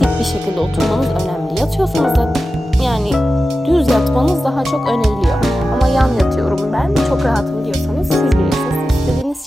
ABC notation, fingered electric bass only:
X:1
M:4/4
L:1/16
Q:1/4=78
K:Elyd
V:1 name="Fingered electric bass" clef=bass
E,,,2 z F,,,4 z G,,,2 z D,, z2 B,,,2 | C,,2 z C,,4 z4 G,,, A,,,2 A,,, A,, | D,,2 z C,,4 z D,,2 z F,, z2 E,,,2 |]